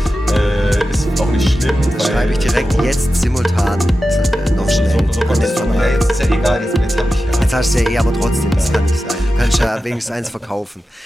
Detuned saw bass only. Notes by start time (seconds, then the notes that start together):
Already playing: D#1
0.14 A1
0.36 F1
1.25 C2
2.13 F1
3.01 F1
3.23 F2
3.89 G1
4.77 D2
5.66 G1
6.76 F1
7.20 A#1
7.42 G1
8.30 D2
9.18 G1